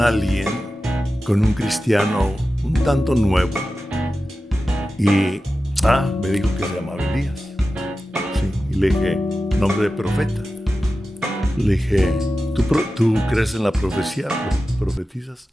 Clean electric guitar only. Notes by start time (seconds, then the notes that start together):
0.84 E3 B3 D#4 G#4
1.61 E3 B3 D#4 G#4
1.99 E3 B3 D#4 G#4
3.91 E3 B3 D#4 G#4
4.68 E3 B3 D#4 G#4
5.06 E3 B3 D#4 G#4
6.98 F#3 C#4 F4 A#4
7.75 F#3 C#4 F4 A#4
8.14 F#3 C#4 F4 A#4
10.05 G3 D4 F#4 B4
11.22 G3 D4 F#4 B4
13.14 E3 B3 D#4 G#4
13.91 E3 B3 D#4 G#4
14.30 E3 B3 D#4 G#4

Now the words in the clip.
alguien, con un cristiano un tanto nuevo, y ah, me dijo que se llamaba Elías. Sí, y le dije, nombre de profeta. Le dije, ¿tú, tú crees en la profecía? Pro- ¿Profetizas?